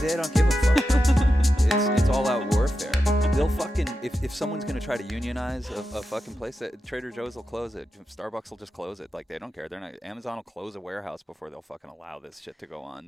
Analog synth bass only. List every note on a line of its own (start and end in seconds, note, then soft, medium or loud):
0.62 0.74 B1 medium
0.89 1.01 B1 medium
1.04 1.53 C#2 medium
1.58 1.68 C#2 medium
1.98 2.09 F#2 medium
2.93 3.55 C#2 medium
3.75 3.84 C#2 medium
4.14 4.25 F#2 medium
5.10 5.71 C#2 medium
5.91 6.00 C#2 medium
6.30 6.41 F#2 medium
7.26 7.87 C#2 medium
8.07 8.16 C#2 medium
8.46 8.58 F#2 medium
8.73 9.17 E2 medium
9.15 9.25 G#1 loud
9.27 9.39 G#1 medium
9.54 9.76 C#2 medium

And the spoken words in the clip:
They don't give a fuck. it's it's all out warfare. They'll fucking if, if someone's gonna try to unionize a, a fucking place, uh, Trader Joe's will close it. Starbucks will just close it. Like they don't care. They're not. Amazon will close a warehouse before they'll fucking allow this shit to go on.